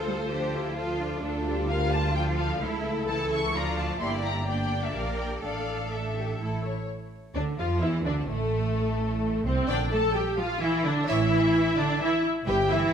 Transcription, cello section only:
0, 0, Header, 1, 2, 480
1, 0, Start_track
1, 0, Key_signature, -1, "minor"
1, 0, Tempo, 462963
1, 1273, Time_signature, 3, 2, 24, 8
1, 4157, Tempo, 478088
1, 7517, Tempo, 465116
1, 13272, End_track
2, 0, Start_track
2, 0, Title_t, "Cello section"
2, 0, Program_c, 0, 48
2, 0, Note_on_c, 0, 69, 56
2, 314, Note_on_c, 0, 67, 52
2, 315, Note_off_c, 0, 69, 0
2, 785, Note_off_c, 0, 67, 0
2, 796, Note_on_c, 0, 65, 64
2, 1264, Note_off_c, 0, 65, 0
2, 1275, Note_on_c, 0, 62, 56
2, 1751, Note_off_c, 0, 62, 0
2, 1757, Note_on_c, 0, 65, 64
2, 2712, Note_on_c, 0, 64, 59
2, 2713, Note_off_c, 0, 65, 0
2, 3185, Note_off_c, 0, 64, 0
2, 3197, Note_on_c, 0, 69, 60
2, 3668, Note_off_c, 0, 69, 0
2, 3676, Note_on_c, 0, 65, 63
2, 4146, Note_off_c, 0, 65, 0
2, 4149, Note_on_c, 0, 64, 56
2, 4615, Note_off_c, 0, 64, 0
2, 4626, Note_on_c, 0, 62, 48
2, 5095, Note_off_c, 0, 62, 0
2, 5102, Note_on_c, 0, 70, 52
2, 5583, Note_on_c, 0, 69, 41
2, 5588, Note_off_c, 0, 70, 0
2, 6776, Note_off_c, 0, 69, 0
2, 7514, Note_on_c, 0, 50, 56
2, 7741, Note_off_c, 0, 50, 0
2, 7757, Note_on_c, 0, 53, 59
2, 7995, Note_off_c, 0, 53, 0
2, 8002, Note_on_c, 0, 52, 70
2, 8230, Note_on_c, 0, 50, 57
2, 8241, Note_off_c, 0, 52, 0
2, 8470, Note_on_c, 0, 45, 57
2, 8471, Note_off_c, 0, 50, 0
2, 9677, Note_on_c, 0, 48, 64
2, 9679, Note_off_c, 0, 45, 0
2, 9918, Note_on_c, 0, 50, 73
2, 9922, Note_off_c, 0, 48, 0
2, 10000, Note_off_c, 0, 50, 0
2, 10162, Note_on_c, 0, 57, 71
2, 10245, Note_off_c, 0, 57, 0
2, 10402, Note_on_c, 0, 55, 63
2, 10484, Note_off_c, 0, 55, 0
2, 10639, Note_on_c, 0, 53, 66
2, 10722, Note_off_c, 0, 53, 0
2, 10882, Note_on_c, 0, 52, 84
2, 11120, Note_on_c, 0, 50, 78
2, 11121, Note_off_c, 0, 52, 0
2, 11356, Note_on_c, 0, 52, 80
2, 11364, Note_off_c, 0, 50, 0
2, 12065, Note_off_c, 0, 52, 0
2, 12084, Note_on_c, 0, 50, 73
2, 12320, Note_off_c, 0, 50, 0
2, 12323, Note_on_c, 0, 52, 83
2, 12405, Note_off_c, 0, 52, 0
2, 12792, Note_on_c, 0, 55, 86
2, 12874, Note_off_c, 0, 55, 0
2, 13038, Note_on_c, 0, 52, 83
2, 13272, Note_off_c, 0, 52, 0
2, 13272, End_track
0, 0, End_of_file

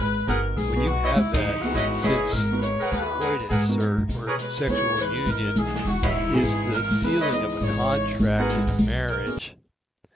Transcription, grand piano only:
0, 0, Header, 1, 2, 480
1, 0, Start_track
1, 0, Key_signature, 5, "minor"
1, 0, Tempo, 293542
1, 1889, Time_signature, 4, 2, 24, 8
1, 15350, End_track
2, 0, Start_track
2, 0, Title_t, "Grand piano"
2, 0, Program_c, 0, 0
2, 444, Note_on_c, 0, 59, 52
2, 455, Note_on_c, 0, 63, 44
2, 467, Note_on_c, 0, 66, 47
2, 477, Note_on_c, 0, 70, 57
2, 1162, Note_off_c, 0, 59, 0
2, 1168, Note_off_c, 0, 63, 0
2, 1174, Note_off_c, 0, 66, 0
2, 1179, Note_off_c, 0, 70, 0
2, 1231, Note_on_c, 0, 59, 65
2, 1238, Note_on_c, 0, 63, 59
2, 1242, Note_on_c, 0, 66, 64
2, 1256, Note_on_c, 0, 71, 69
2, 1394, Note_off_c, 0, 59, 0
2, 1398, Note_off_c, 0, 63, 0
2, 1400, Note_off_c, 0, 66, 0
2, 1406, Note_off_c, 0, 71, 0
2, 2667, Note_on_c, 0, 59, 64
2, 2674, Note_on_c, 0, 63, 54
2, 2681, Note_on_c, 0, 64, 54
2, 2694, Note_on_c, 0, 68, 67
2, 3294, Note_off_c, 0, 59, 0
2, 3297, Note_off_c, 0, 63, 0
2, 3300, Note_off_c, 0, 64, 0
2, 3307, Note_off_c, 0, 68, 0
2, 4106, Note_on_c, 0, 59, 61
2, 4116, Note_on_c, 0, 63, 54
2, 4128, Note_on_c, 0, 66, 55
2, 4132, Note_on_c, 0, 70, 63
2, 4271, Note_off_c, 0, 59, 0
2, 4277, Note_off_c, 0, 63, 0
2, 4283, Note_off_c, 0, 66, 0
2, 4285, Note_off_c, 0, 70, 0
2, 6016, Note_on_c, 0, 59, 64
2, 6032, Note_on_c, 0, 63, 56
2, 6040, Note_on_c, 0, 66, 59
2, 6046, Note_on_c, 0, 70, 68
2, 6186, Note_off_c, 0, 59, 0
2, 6194, Note_off_c, 0, 63, 0
2, 6199, Note_off_c, 0, 66, 0
2, 6202, Note_off_c, 0, 70, 0
2, 7656, Note_on_c, 0, 59, 56
2, 7659, Note_on_c, 0, 63, 50
2, 7670, Note_on_c, 0, 64, 50
2, 7682, Note_on_c, 0, 68, 59
2, 8368, Note_off_c, 0, 59, 0
2, 8369, Note_off_c, 0, 63, 0
2, 8375, Note_off_c, 0, 64, 0
2, 8381, Note_off_c, 0, 68, 0
2, 10348, Note_on_c, 0, 59, 65
2, 10353, Note_on_c, 0, 63, 59
2, 10364, Note_on_c, 0, 64, 58
2, 10372, Note_on_c, 0, 68, 70
2, 10973, Note_off_c, 0, 59, 0
2, 10976, Note_off_c, 0, 63, 0
2, 10981, Note_off_c, 0, 64, 0
2, 10985, Note_off_c, 0, 68, 0
2, 11498, Note_on_c, 0, 59, 52
2, 11509, Note_on_c, 0, 63, 47
2, 11513, Note_on_c, 0, 64, 52
2, 11527, Note_on_c, 0, 68, 60
2, 11936, Note_off_c, 0, 59, 0
2, 11946, Note_off_c, 0, 63, 0
2, 11953, Note_off_c, 0, 64, 0
2, 11960, Note_on_c, 0, 59, 50
2, 11964, Note_off_c, 0, 68, 0
2, 11971, Note_on_c, 0, 63, 48
2, 11978, Note_on_c, 0, 64, 44
2, 11989, Note_on_c, 0, 68, 57
2, 12679, Note_off_c, 0, 59, 0
2, 12684, Note_off_c, 0, 63, 0
2, 12688, Note_off_c, 0, 64, 0
2, 12693, Note_off_c, 0, 68, 0
2, 13701, Note_on_c, 0, 59, 65
2, 13714, Note_on_c, 0, 63, 63
2, 13727, Note_on_c, 0, 66, 64
2, 13732, Note_on_c, 0, 70, 73
2, 13868, Note_off_c, 0, 59, 0
2, 13874, Note_off_c, 0, 63, 0
2, 13880, Note_off_c, 0, 66, 0
2, 13883, Note_off_c, 0, 70, 0
2, 15140, Note_on_c, 0, 59, 51
2, 15154, Note_on_c, 0, 62, 48
2, 15159, Note_on_c, 0, 66, 52
2, 15167, Note_on_c, 0, 68, 60
2, 15307, Note_off_c, 0, 59, 0
2, 15314, Note_off_c, 0, 62, 0
2, 15316, Note_off_c, 0, 66, 0
2, 15321, Note_off_c, 0, 68, 0
2, 15350, End_track
0, 0, End_of_file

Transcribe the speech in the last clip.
When you have that, since coitus or, or sexual union is the sealing of a contract in a marriage,